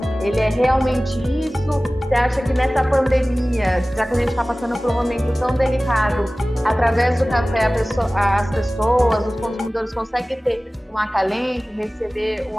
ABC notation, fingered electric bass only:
X:1
M:4/4
L:1/16
Q:"Swing 16ths" 1/4=99
K:Bdor
V:1 name="Fingered electric bass" clef=bass
z2 A,,, z F,,,4 z2 F,,,4 B,,, z | B,,, z D,, z B,,,6 F,,, F,,, z4 | z2 D,, z B,,,4 z2 B,,, z E,,3 z | F,,, z A,,, z F,,,6 C,, C,, z4 |]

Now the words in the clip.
ele é realmente isso? Você acha que nessa pandemia, já que a gente está passando por um momento tão delicado, através do café pessoa, as pessoas, os consumidores conseguem ter um acalento, receber um